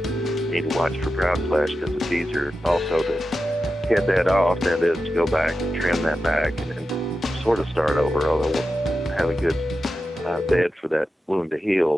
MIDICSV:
0, 0, Header, 1, 5, 480
1, 0, Start_track
1, 0, Key_signature, 1, "major"
1, 0, Tempo, 652174
1, 40, Time_signature, 4, 2, 24, 8
1, 7822, End_track
2, 0, Start_track
2, 0, Title_t, "Vibraphone"
2, 0, Program_c, 0, 11
2, 64, Note_on_c, 0, 67, 89
2, 1027, Note_on_c, 0, 66, 70
2, 1041, Note_off_c, 0, 67, 0
2, 1705, Note_off_c, 0, 66, 0
2, 1990, Note_on_c, 0, 69, 87
2, 2120, Note_off_c, 0, 69, 0
2, 2135, Note_on_c, 0, 71, 84
2, 2220, Note_off_c, 0, 71, 0
2, 2234, Note_on_c, 0, 71, 83
2, 2461, Note_on_c, 0, 74, 92
2, 2464, Note_off_c, 0, 71, 0
2, 2945, Note_off_c, 0, 74, 0
2, 2949, Note_on_c, 0, 71, 91
2, 3178, Note_off_c, 0, 71, 0
2, 3187, Note_on_c, 0, 71, 94
2, 3659, Note_on_c, 0, 69, 79
2, 3668, Note_off_c, 0, 71, 0
2, 3794, Note_off_c, 0, 69, 0
2, 3802, Note_on_c, 0, 71, 78
2, 4722, Note_off_c, 0, 71, 0
2, 5826, Note_on_c, 0, 69, 95
2, 5958, Note_off_c, 0, 69, 0
2, 5963, Note_on_c, 0, 71, 83
2, 6054, Note_off_c, 0, 71, 0
2, 6063, Note_on_c, 0, 71, 88
2, 6299, Note_off_c, 0, 71, 0
2, 6300, Note_on_c, 0, 74, 93
2, 6767, Note_on_c, 0, 71, 92
2, 6785, Note_off_c, 0, 74, 0
2, 6874, Note_off_c, 0, 71, 0
2, 7013, Note_on_c, 0, 71, 92
2, 7500, Note_on_c, 0, 69, 77
2, 7501, Note_off_c, 0, 71, 0
2, 7635, Note_off_c, 0, 69, 0
2, 7638, Note_on_c, 0, 71, 84
2, 7822, Note_off_c, 0, 71, 0
2, 7822, End_track
3, 0, Start_track
3, 0, Title_t, "Tine electric piano"
3, 0, Program_c, 1, 4
3, 33, Note_on_c, 1, 59, 64
3, 39, Note_on_c, 1, 60, 58
3, 41, Note_on_c, 1, 64, 62
3, 44, Note_on_c, 1, 67, 59
3, 51, Note_on_c, 1, 69, 73
3, 717, Note_off_c, 1, 59, 0
3, 720, Note_off_c, 1, 60, 0
3, 721, Note_off_c, 1, 64, 0
3, 723, Note_off_c, 1, 67, 0
3, 726, Note_off_c, 1, 69, 0
3, 990, Note_on_c, 1, 60, 57
3, 994, Note_on_c, 1, 62, 58
3, 1000, Note_on_c, 1, 64, 55
3, 1003, Note_on_c, 1, 66, 55
3, 1008, Note_on_c, 1, 69, 65
3, 1292, Note_off_c, 1, 60, 0
3, 1294, Note_off_c, 1, 62, 0
3, 1297, Note_off_c, 1, 64, 0
3, 1298, Note_off_c, 1, 66, 0
3, 1301, Note_off_c, 1, 69, 0
3, 3156, Note_on_c, 1, 59, 55
3, 3161, Note_on_c, 1, 62, 52
3, 3165, Note_on_c, 1, 66, 52
3, 3168, Note_on_c, 1, 67, 50
3, 3174, Note_on_c, 1, 69, 61
3, 3511, Note_off_c, 1, 59, 0
3, 3513, Note_off_c, 1, 62, 0
3, 3515, Note_off_c, 1, 66, 0
3, 3517, Note_off_c, 1, 67, 0
3, 3520, Note_off_c, 1, 69, 0
3, 4115, Note_on_c, 1, 59, 66
3, 4121, Note_on_c, 1, 62, 61
3, 4126, Note_on_c, 1, 65, 57
3, 4129, Note_on_c, 1, 67, 59
3, 4130, Note_on_c, 1, 69, 74
3, 4798, Note_off_c, 1, 59, 0
3, 4801, Note_off_c, 1, 62, 0
3, 4804, Note_off_c, 1, 65, 0
3, 4805, Note_off_c, 1, 67, 0
3, 4806, Note_off_c, 1, 69, 0
3, 5076, Note_on_c, 1, 59, 85
3, 5079, Note_on_c, 1, 62, 76
3, 5084, Note_on_c, 1, 65, 76
3, 5086, Note_on_c, 1, 67, 79
3, 5088, Note_on_c, 1, 71, 93
3, 5259, Note_off_c, 1, 59, 0
3, 5260, Note_off_c, 1, 62, 0
3, 5263, Note_off_c, 1, 65, 0
3, 5264, Note_off_c, 1, 67, 0
3, 5265, Note_off_c, 1, 71, 0
3, 5798, Note_on_c, 1, 60, 61
3, 5798, Note_on_c, 1, 62, 57
3, 5804, Note_on_c, 1, 64, 59
3, 5807, Note_on_c, 1, 67, 58
3, 5811, Note_on_c, 1, 71, 67
3, 5980, Note_off_c, 1, 60, 0
3, 5980, Note_off_c, 1, 62, 0
3, 5983, Note_off_c, 1, 64, 0
3, 5984, Note_off_c, 1, 67, 0
3, 5986, Note_off_c, 1, 71, 0
3, 6510, Note_on_c, 1, 60, 64
3, 6517, Note_on_c, 1, 62, 58
3, 6518, Note_on_c, 1, 64, 58
3, 6526, Note_on_c, 1, 67, 58
3, 6529, Note_on_c, 1, 71, 67
3, 6696, Note_off_c, 1, 60, 0
3, 6699, Note_off_c, 1, 62, 0
3, 6700, Note_off_c, 1, 64, 0
3, 6704, Note_off_c, 1, 67, 0
3, 6705, Note_off_c, 1, 71, 0
3, 7720, Note_on_c, 1, 59, 74
3, 7723, Note_on_c, 1, 60, 53
3, 7724, Note_on_c, 1, 65, 66
3, 7733, Note_on_c, 1, 69, 66
3, 7734, Note_on_c, 1, 71, 82
3, 7770, Note_on_c, 1, 62, 67
3, 7778, Note_off_c, 1, 60, 0
3, 7822, Note_off_c, 1, 59, 0
3, 7822, Note_off_c, 1, 62, 0
3, 7822, Note_off_c, 1, 65, 0
3, 7822, Note_off_c, 1, 69, 0
3, 7822, Note_off_c, 1, 71, 0
3, 7822, End_track
4, 0, Start_track
4, 0, Title_t, "Upright bass"
4, 0, Program_c, 2, 32
4, 37, Note_on_c, 2, 33, 97
4, 495, Note_off_c, 2, 33, 0
4, 527, Note_on_c, 2, 36, 91
4, 980, Note_off_c, 2, 36, 0
4, 1005, Note_on_c, 2, 38, 91
4, 1459, Note_off_c, 2, 38, 0
4, 1484, Note_on_c, 2, 33, 95
4, 1939, Note_off_c, 2, 33, 0
4, 1961, Note_on_c, 2, 31, 90
4, 2417, Note_off_c, 2, 31, 0
4, 2445, Note_on_c, 2, 33, 82
4, 2899, Note_off_c, 2, 33, 0
4, 2930, Note_on_c, 2, 35, 88
4, 3381, Note_off_c, 2, 35, 0
4, 3404, Note_on_c, 2, 40, 87
4, 3630, Note_off_c, 2, 40, 0
4, 3644, Note_on_c, 2, 30, 91
4, 3871, Note_off_c, 2, 30, 0
4, 3881, Note_on_c, 2, 31, 96
4, 4369, Note_off_c, 2, 31, 0
4, 4369, Note_on_c, 2, 33, 95
4, 4821, Note_off_c, 2, 33, 0
4, 4848, Note_on_c, 2, 35, 88
4, 5300, Note_off_c, 2, 35, 0
4, 5324, Note_on_c, 2, 36, 84
4, 5550, Note_off_c, 2, 36, 0
4, 5566, Note_on_c, 2, 35, 87
4, 5792, Note_off_c, 2, 35, 0
4, 5803, Note_on_c, 2, 36, 100
4, 6258, Note_off_c, 2, 36, 0
4, 6282, Note_on_c, 2, 35, 89
4, 6738, Note_off_c, 2, 35, 0
4, 6769, Note_on_c, 2, 36, 90
4, 7221, Note_off_c, 2, 36, 0
4, 7243, Note_on_c, 2, 40, 87
4, 7698, Note_off_c, 2, 40, 0
4, 7723, Note_on_c, 2, 35, 100
4, 7822, Note_off_c, 2, 35, 0
4, 7822, End_track
5, 0, Start_track
5, 0, Title_t, "Drums"
5, 31, Note_on_c, 9, 51, 75
5, 34, Note_on_c, 9, 36, 102
5, 44, Note_on_c, 9, 82, 67
5, 105, Note_off_c, 9, 51, 0
5, 107, Note_off_c, 9, 36, 0
5, 118, Note_off_c, 9, 82, 0
5, 183, Note_on_c, 9, 38, 36
5, 183, Note_on_c, 9, 82, 44
5, 256, Note_off_c, 9, 38, 0
5, 256, Note_off_c, 9, 82, 0
5, 273, Note_on_c, 9, 51, 55
5, 284, Note_on_c, 9, 82, 48
5, 347, Note_off_c, 9, 51, 0
5, 358, Note_off_c, 9, 82, 0
5, 420, Note_on_c, 9, 82, 40
5, 494, Note_off_c, 9, 82, 0
5, 516, Note_on_c, 9, 44, 48
5, 516, Note_on_c, 9, 51, 64
5, 517, Note_on_c, 9, 82, 61
5, 520, Note_on_c, 9, 38, 96
5, 589, Note_off_c, 9, 44, 0
5, 589, Note_off_c, 9, 51, 0
5, 591, Note_off_c, 9, 82, 0
5, 594, Note_off_c, 9, 38, 0
5, 662, Note_on_c, 9, 63, 58
5, 662, Note_on_c, 9, 82, 39
5, 735, Note_off_c, 9, 63, 0
5, 735, Note_off_c, 9, 82, 0
5, 755, Note_on_c, 9, 36, 80
5, 757, Note_on_c, 9, 63, 41
5, 757, Note_on_c, 9, 64, 58
5, 757, Note_on_c, 9, 82, 41
5, 762, Note_on_c, 9, 51, 60
5, 828, Note_off_c, 9, 36, 0
5, 831, Note_off_c, 9, 63, 0
5, 831, Note_off_c, 9, 64, 0
5, 831, Note_off_c, 9, 82, 0
5, 836, Note_off_c, 9, 51, 0
5, 895, Note_on_c, 9, 51, 43
5, 899, Note_on_c, 9, 82, 40
5, 902, Note_on_c, 9, 36, 87
5, 968, Note_off_c, 9, 51, 0
5, 973, Note_off_c, 9, 82, 0
5, 975, Note_off_c, 9, 36, 0
5, 991, Note_on_c, 9, 63, 40
5, 991, Note_on_c, 9, 64, 59
5, 991, Note_on_c, 9, 82, 57
5, 995, Note_on_c, 9, 51, 58
5, 1001, Note_on_c, 9, 36, 82
5, 1064, Note_off_c, 9, 63, 0
5, 1064, Note_off_c, 9, 64, 0
5, 1064, Note_off_c, 9, 82, 0
5, 1069, Note_off_c, 9, 51, 0
5, 1075, Note_off_c, 9, 36, 0
5, 1136, Note_on_c, 9, 82, 48
5, 1210, Note_off_c, 9, 82, 0
5, 1229, Note_on_c, 9, 51, 54
5, 1230, Note_on_c, 9, 82, 47
5, 1302, Note_off_c, 9, 51, 0
5, 1304, Note_off_c, 9, 82, 0
5, 1372, Note_on_c, 9, 63, 58
5, 1372, Note_on_c, 9, 82, 42
5, 1376, Note_on_c, 9, 36, 81
5, 1445, Note_off_c, 9, 63, 0
5, 1445, Note_off_c, 9, 82, 0
5, 1450, Note_off_c, 9, 36, 0
5, 1471, Note_on_c, 9, 44, 45
5, 1471, Note_on_c, 9, 51, 61
5, 1473, Note_on_c, 9, 82, 56
5, 1482, Note_on_c, 9, 38, 112
5, 1545, Note_off_c, 9, 44, 0
5, 1545, Note_off_c, 9, 51, 0
5, 1547, Note_off_c, 9, 82, 0
5, 1555, Note_off_c, 9, 38, 0
5, 1615, Note_on_c, 9, 82, 44
5, 1688, Note_off_c, 9, 82, 0
5, 1718, Note_on_c, 9, 64, 57
5, 1718, Note_on_c, 9, 82, 43
5, 1720, Note_on_c, 9, 51, 46
5, 1791, Note_off_c, 9, 64, 0
5, 1791, Note_off_c, 9, 82, 0
5, 1793, Note_off_c, 9, 51, 0
5, 1859, Note_on_c, 9, 63, 50
5, 1859, Note_on_c, 9, 82, 35
5, 1932, Note_off_c, 9, 63, 0
5, 1932, Note_off_c, 9, 82, 0
5, 1958, Note_on_c, 9, 36, 102
5, 1958, Note_on_c, 9, 82, 66
5, 1960, Note_on_c, 9, 49, 86
5, 2032, Note_off_c, 9, 36, 0
5, 2032, Note_off_c, 9, 82, 0
5, 2034, Note_off_c, 9, 49, 0
5, 2099, Note_on_c, 9, 82, 43
5, 2172, Note_off_c, 9, 82, 0
5, 2201, Note_on_c, 9, 51, 58
5, 2203, Note_on_c, 9, 82, 45
5, 2274, Note_off_c, 9, 51, 0
5, 2277, Note_off_c, 9, 82, 0
5, 2343, Note_on_c, 9, 82, 39
5, 2353, Note_on_c, 9, 38, 34
5, 2416, Note_off_c, 9, 82, 0
5, 2426, Note_off_c, 9, 38, 0
5, 2444, Note_on_c, 9, 44, 45
5, 2444, Note_on_c, 9, 51, 65
5, 2447, Note_on_c, 9, 82, 60
5, 2448, Note_on_c, 9, 38, 104
5, 2517, Note_off_c, 9, 44, 0
5, 2517, Note_off_c, 9, 51, 0
5, 2520, Note_off_c, 9, 82, 0
5, 2522, Note_off_c, 9, 38, 0
5, 2588, Note_on_c, 9, 82, 38
5, 2661, Note_off_c, 9, 82, 0
5, 2677, Note_on_c, 9, 36, 87
5, 2682, Note_on_c, 9, 64, 61
5, 2682, Note_on_c, 9, 82, 41
5, 2684, Note_on_c, 9, 51, 64
5, 2751, Note_off_c, 9, 36, 0
5, 2756, Note_off_c, 9, 64, 0
5, 2756, Note_off_c, 9, 82, 0
5, 2757, Note_off_c, 9, 51, 0
5, 2824, Note_on_c, 9, 36, 81
5, 2824, Note_on_c, 9, 82, 41
5, 2898, Note_off_c, 9, 36, 0
5, 2898, Note_off_c, 9, 82, 0
5, 2919, Note_on_c, 9, 51, 59
5, 2919, Note_on_c, 9, 64, 56
5, 2919, Note_on_c, 9, 82, 55
5, 2925, Note_on_c, 9, 36, 84
5, 2993, Note_off_c, 9, 51, 0
5, 2993, Note_off_c, 9, 64, 0
5, 2993, Note_off_c, 9, 82, 0
5, 2998, Note_off_c, 9, 36, 0
5, 3066, Note_on_c, 9, 36, 87
5, 3067, Note_on_c, 9, 82, 50
5, 3139, Note_off_c, 9, 36, 0
5, 3140, Note_off_c, 9, 82, 0
5, 3153, Note_on_c, 9, 51, 52
5, 3161, Note_on_c, 9, 82, 42
5, 3164, Note_on_c, 9, 36, 88
5, 3227, Note_off_c, 9, 51, 0
5, 3235, Note_off_c, 9, 82, 0
5, 3238, Note_off_c, 9, 36, 0
5, 3311, Note_on_c, 9, 63, 56
5, 3311, Note_on_c, 9, 82, 42
5, 3384, Note_off_c, 9, 63, 0
5, 3384, Note_off_c, 9, 82, 0
5, 3392, Note_on_c, 9, 44, 43
5, 3392, Note_on_c, 9, 51, 61
5, 3403, Note_on_c, 9, 38, 111
5, 3411, Note_on_c, 9, 82, 56
5, 3466, Note_off_c, 9, 44, 0
5, 3466, Note_off_c, 9, 51, 0
5, 3476, Note_off_c, 9, 38, 0
5, 3485, Note_off_c, 9, 82, 0
5, 3553, Note_on_c, 9, 82, 46
5, 3626, Note_off_c, 9, 82, 0
5, 3641, Note_on_c, 9, 51, 45
5, 3654, Note_on_c, 9, 64, 59
5, 3654, Note_on_c, 9, 82, 42
5, 3714, Note_off_c, 9, 51, 0
5, 3727, Note_off_c, 9, 64, 0
5, 3727, Note_off_c, 9, 82, 0
5, 3788, Note_on_c, 9, 82, 37
5, 3862, Note_off_c, 9, 82, 0
5, 3878, Note_on_c, 9, 51, 72
5, 3879, Note_on_c, 9, 36, 106
5, 3884, Note_on_c, 9, 82, 64
5, 3952, Note_off_c, 9, 36, 0
5, 3952, Note_off_c, 9, 51, 0
5, 3958, Note_off_c, 9, 82, 0
5, 4028, Note_on_c, 9, 38, 36
5, 4030, Note_on_c, 9, 82, 44
5, 4101, Note_off_c, 9, 38, 0
5, 4104, Note_off_c, 9, 82, 0
5, 4118, Note_on_c, 9, 51, 54
5, 4130, Note_on_c, 9, 82, 47
5, 4192, Note_off_c, 9, 51, 0
5, 4203, Note_off_c, 9, 82, 0
5, 4266, Note_on_c, 9, 82, 41
5, 4270, Note_on_c, 9, 38, 35
5, 4340, Note_off_c, 9, 82, 0
5, 4343, Note_off_c, 9, 38, 0
5, 4363, Note_on_c, 9, 44, 47
5, 4363, Note_on_c, 9, 51, 63
5, 4365, Note_on_c, 9, 82, 60
5, 4367, Note_on_c, 9, 38, 97
5, 4436, Note_off_c, 9, 44, 0
5, 4436, Note_off_c, 9, 51, 0
5, 4438, Note_off_c, 9, 82, 0
5, 4441, Note_off_c, 9, 38, 0
5, 4514, Note_on_c, 9, 82, 38
5, 4588, Note_off_c, 9, 82, 0
5, 4598, Note_on_c, 9, 36, 81
5, 4601, Note_on_c, 9, 51, 61
5, 4611, Note_on_c, 9, 64, 59
5, 4611, Note_on_c, 9, 82, 44
5, 4671, Note_off_c, 9, 36, 0
5, 4675, Note_off_c, 9, 51, 0
5, 4684, Note_off_c, 9, 64, 0
5, 4684, Note_off_c, 9, 82, 0
5, 4745, Note_on_c, 9, 36, 87
5, 4748, Note_on_c, 9, 82, 39
5, 4819, Note_off_c, 9, 36, 0
5, 4822, Note_off_c, 9, 82, 0
5, 4840, Note_on_c, 9, 64, 59
5, 4840, Note_on_c, 9, 82, 57
5, 4842, Note_on_c, 9, 51, 60
5, 4845, Note_on_c, 9, 36, 85
5, 4914, Note_off_c, 9, 64, 0
5, 4914, Note_off_c, 9, 82, 0
5, 4916, Note_off_c, 9, 51, 0
5, 4919, Note_off_c, 9, 36, 0
5, 4988, Note_on_c, 9, 82, 48
5, 5061, Note_off_c, 9, 82, 0
5, 5072, Note_on_c, 9, 51, 56
5, 5082, Note_on_c, 9, 82, 43
5, 5146, Note_off_c, 9, 51, 0
5, 5156, Note_off_c, 9, 82, 0
5, 5230, Note_on_c, 9, 63, 58
5, 5230, Note_on_c, 9, 82, 41
5, 5303, Note_off_c, 9, 63, 0
5, 5303, Note_off_c, 9, 82, 0
5, 5315, Note_on_c, 9, 44, 43
5, 5315, Note_on_c, 9, 51, 62
5, 5326, Note_on_c, 9, 38, 115
5, 5326, Note_on_c, 9, 82, 57
5, 5389, Note_off_c, 9, 44, 0
5, 5389, Note_off_c, 9, 51, 0
5, 5399, Note_off_c, 9, 38, 0
5, 5400, Note_off_c, 9, 82, 0
5, 5466, Note_on_c, 9, 82, 45
5, 5540, Note_off_c, 9, 82, 0
5, 5564, Note_on_c, 9, 51, 46
5, 5570, Note_on_c, 9, 64, 56
5, 5570, Note_on_c, 9, 82, 42
5, 5638, Note_off_c, 9, 51, 0
5, 5644, Note_off_c, 9, 64, 0
5, 5644, Note_off_c, 9, 82, 0
5, 5709, Note_on_c, 9, 82, 39
5, 5783, Note_off_c, 9, 82, 0
5, 5799, Note_on_c, 9, 36, 110
5, 5800, Note_on_c, 9, 51, 71
5, 5800, Note_on_c, 9, 82, 68
5, 5873, Note_off_c, 9, 36, 0
5, 5874, Note_off_c, 9, 51, 0
5, 5874, Note_off_c, 9, 82, 0
5, 5937, Note_on_c, 9, 82, 45
5, 6011, Note_off_c, 9, 82, 0
5, 6034, Note_on_c, 9, 82, 48
5, 6041, Note_on_c, 9, 51, 58
5, 6107, Note_off_c, 9, 82, 0
5, 6115, Note_off_c, 9, 51, 0
5, 6180, Note_on_c, 9, 82, 38
5, 6197, Note_on_c, 9, 38, 33
5, 6254, Note_off_c, 9, 82, 0
5, 6271, Note_off_c, 9, 38, 0
5, 6277, Note_on_c, 9, 82, 57
5, 6284, Note_on_c, 9, 44, 45
5, 6284, Note_on_c, 9, 51, 60
5, 6289, Note_on_c, 9, 38, 101
5, 6351, Note_off_c, 9, 82, 0
5, 6358, Note_off_c, 9, 44, 0
5, 6358, Note_off_c, 9, 51, 0
5, 6362, Note_off_c, 9, 38, 0
5, 6429, Note_on_c, 9, 82, 39
5, 6502, Note_off_c, 9, 82, 0
5, 6519, Note_on_c, 9, 36, 82
5, 6524, Note_on_c, 9, 51, 65
5, 6524, Note_on_c, 9, 64, 61
5, 6524, Note_on_c, 9, 82, 45
5, 6593, Note_off_c, 9, 36, 0
5, 6597, Note_off_c, 9, 64, 0
5, 6597, Note_off_c, 9, 82, 0
5, 6598, Note_off_c, 9, 51, 0
5, 6658, Note_on_c, 9, 82, 42
5, 6666, Note_on_c, 9, 51, 42
5, 6667, Note_on_c, 9, 36, 85
5, 6732, Note_off_c, 9, 82, 0
5, 6740, Note_off_c, 9, 51, 0
5, 6741, Note_off_c, 9, 36, 0
5, 6760, Note_on_c, 9, 64, 58
5, 6760, Note_on_c, 9, 82, 59
5, 6764, Note_on_c, 9, 51, 62
5, 6766, Note_on_c, 9, 36, 85
5, 6834, Note_off_c, 9, 64, 0
5, 6834, Note_off_c, 9, 82, 0
5, 6837, Note_off_c, 9, 51, 0
5, 6839, Note_off_c, 9, 36, 0
5, 6901, Note_on_c, 9, 82, 47
5, 6907, Note_on_c, 9, 36, 86
5, 6975, Note_off_c, 9, 82, 0
5, 6980, Note_off_c, 9, 36, 0
5, 6991, Note_on_c, 9, 51, 59
5, 6999, Note_on_c, 9, 82, 43
5, 7004, Note_on_c, 9, 36, 86
5, 7065, Note_off_c, 9, 51, 0
5, 7073, Note_off_c, 9, 82, 0
5, 7077, Note_off_c, 9, 36, 0
5, 7137, Note_on_c, 9, 51, 42
5, 7144, Note_on_c, 9, 63, 57
5, 7144, Note_on_c, 9, 82, 42
5, 7211, Note_off_c, 9, 51, 0
5, 7218, Note_off_c, 9, 63, 0
5, 7218, Note_off_c, 9, 82, 0
5, 7236, Note_on_c, 9, 44, 46
5, 7236, Note_on_c, 9, 51, 65
5, 7244, Note_on_c, 9, 82, 60
5, 7247, Note_on_c, 9, 38, 112
5, 7310, Note_off_c, 9, 44, 0
5, 7310, Note_off_c, 9, 51, 0
5, 7318, Note_off_c, 9, 82, 0
5, 7320, Note_off_c, 9, 38, 0
5, 7380, Note_on_c, 9, 82, 45
5, 7454, Note_off_c, 9, 82, 0
5, 7481, Note_on_c, 9, 51, 45
5, 7483, Note_on_c, 9, 64, 58
5, 7483, Note_on_c, 9, 82, 42
5, 7555, Note_off_c, 9, 51, 0
5, 7556, Note_off_c, 9, 64, 0
5, 7556, Note_off_c, 9, 82, 0
5, 7620, Note_on_c, 9, 82, 36
5, 7694, Note_off_c, 9, 82, 0
5, 7719, Note_on_c, 9, 82, 67
5, 7720, Note_on_c, 9, 36, 109
5, 7792, Note_off_c, 9, 82, 0
5, 7794, Note_off_c, 9, 36, 0
5, 7822, End_track
0, 0, End_of_file